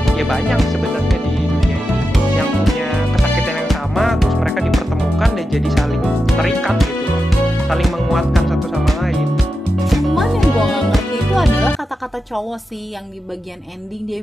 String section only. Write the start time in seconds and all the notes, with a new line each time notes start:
Already playing: D4 D5
1.61 E4 E5
2.14 C#4 C#5
2.66 B3 B4
3.18 D4 D5
6.29 C#4 C#5
6.80 B3 B4
7.33 C#4 C#5
10.42 C#4 C#5
10.94 B3 B4
11.46 D4 D5